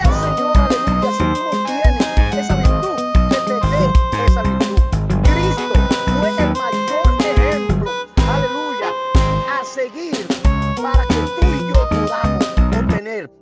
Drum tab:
CC |----------------|----------------|----------------|--x-----x-------|
HH |xxxx-xoxxxxx-xxx|xxxx-xoxxxxx-xxx|xxxx-xoxxxxx-xxx|----------------|
SD |----o----o--o---|----o----o--o---|----o----o--o---|--o-----o-----oo|
BD |o--o-------o-o--|o--o----o-o--o--|o--o-------o-o--|--o-----o-------|

CC |----------------|
HH |xxxx-xoxxxxx-xxx|
SD |----o----o--o---|
BD |o--o--o-o----o--|